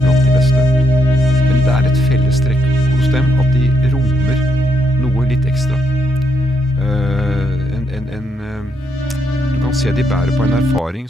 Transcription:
0.00 7.99 C2 medium
0.00 7.99 C3 medium
0.00 8.03 D#4 medium
0.00 8.04 D#5 medium
7.99 10.78 C2 medium
7.99 10.78 C3 medium
7.99 10.78 C4 medium
7.99 10.78 D4 medium
7.99 10.78 D5 medium

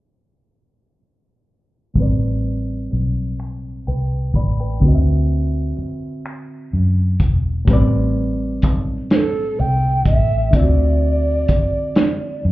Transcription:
1.94 2.87 A1 medium
1.94 4.76 A2 medium
1.94 4.77 G3 soft
1.94 kick medium
1.94 closed hi-hat soft
1.98 4.79 C4 soft
1.98 3.85 B4 medium
1.98 3.85 D5 medium
2.90 3.83 B1 medium
2.90 closed hi-hat medium
3.39 finger snap medium
3.39 closed hi-hat soft
3.87 4.31 C2 medium
3.87 4.32 B4 soft
3.87 4.32 G5 medium
4.34 4.78 A1 medium
4.34 4.58 D5 medium
4.34 4.57 B5 medium
4.34 kick medium
4.34 closed hi-hat medium
4.60 5.04 B4 soft
4.60 5.04 G5 soft
4.80 5.73 D2 medium
4.80 7.62 D3 medium
4.80 7.63 C4 medium
4.80 kick medium
4.80 closed hi-hat medium
4.86 7.65 F#4 medium
4.86 4.91 D#5 medium
4.95 7.70 E5 medium
5.77 muted fingered electric bass stroke soft
5.77 closed hi-hat medium
6.25 finger snap medium
6.25 closed hi-hat soft
6.73 7.16 F#2 medium
7.20 7.64 E1 medium
7.20 kick medium
7.20 closed hi-hat medium
7.65 8.64 A1 loud
7.65 10.48 A2 medium
7.65 10.49 G3 medium
7.65 kick loud
7.65 closed hi-hat medium
7.70 10.50 C4 medium
7.70 10.51 B4 medium
7.70 10.52 D5 medium
8.62 9.54 B1 loud
8.62 kick medium
8.62 closed hi-hat medium
9.10 9.17 C5 loud
9.10 snare loud
9.10 closed hi-hat medium
9.16 9.61 A4 loud
9.60 10.02 C2 medium
9.60 10.06 G5 medium
10.05 10.49 A1 medium
10.05 10.57 E5 medium
10.05 kick medium
10.05 closed hi-hat medium
10.51 11.45 D2 medium
10.51 12.52 D3 medium
10.51 12.52 C4 medium
10.51 kick loud
10.51 closed hi-hat medium
10.55 10.61 F4 soft
10.55 12.44 D5 medium
10.59 12.52 F#4 medium
10.59 12.52 E5 medium
11.48 muted fingered electric bass stroke soft
11.48 kick medium
11.48 closed hi-hat medium
11.95 snare loud
11.95 closed hi-hat medium
12.45 12.52 F#2 medium

